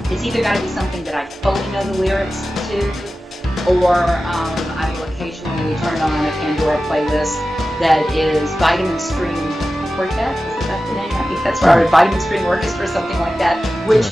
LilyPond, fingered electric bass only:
\new Staff \with { instrumentName = "Fingered electric bass" } { \clef bass \time 4/4 \key d \dorian \tempo 4 = 119 d,,4. f,,16 r4 c,8. d,,8 | d,,4. f,,16 r4 c,8 a,,8 c,16 | d,,4. f,,16 r4 c,8 a,,8 c,16 | g,,4 d,,4 g,,8 g,,8 d,,4 |
g,,8 g,,8 g,,4 g,,4 e,,4 | d,,4 a,,4 d,,8 d,,8 a,,4 | d,,8 d,,8 d,,4 d,,4 b,,4 | }